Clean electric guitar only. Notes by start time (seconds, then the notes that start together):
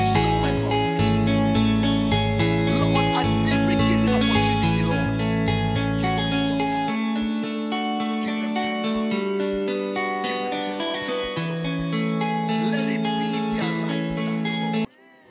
Already playing: F#3 A3 C#4 F#4
0.15 E3 G#4
0.43 C#4
0.71 G#4
0.99 A3
1.27 C#4
1.55 A3
1.83 C#4
2.12 G#4
2.39 E3 G#4
2.67 C#4
2.95 G#4
3.24 A3
3.51 C#4
3.79 A3
4.07 B3
4.21 C#4
4.35 G#4
4.63 E3
4.91 C#4
5.19 A3
5.48 G#4
5.76 C#4
6.04 F#4
6.18 G#4
6.32 C#4
6.60 G#4
6.88 A3
7.16 D4
7.44 A3
7.72 F#4
8.00 A3
8.28 D4
8.56 F#4
8.84 A3
9.11 G3
9.40 D4
9.68 B3
9.96 F#4
10.24 B3
10.52 D4
10.80 E4
10.94 F#4
11.08 B3
11.37 E3
11.64 C#4
11.93 A3
12.21 G#4
12.49 A3
12.77 C#4
13.05 G#4
13.33 A3
13.61 E3
13.89 C#4
14.17 A3
14.45 G#4
14.73 A3